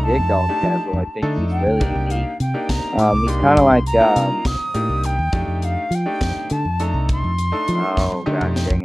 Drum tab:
HH |------------|x-x-x-x-x-x-|x-x-x-x-x-x-|x-x-x-x-x-x-|
SD |------------|------o-----|------o-----|------o-----|
T1 |------------|------------|------------|------------|
T2 |------------|------------|------------|------------|
BD |------------|o-----o-----|o-----o-----|o-----o-----|

HH |x-x-x-------|
SD |------o---o-|
T1 |-------o----|
T2 |---------o--|
BD |o-----o----o|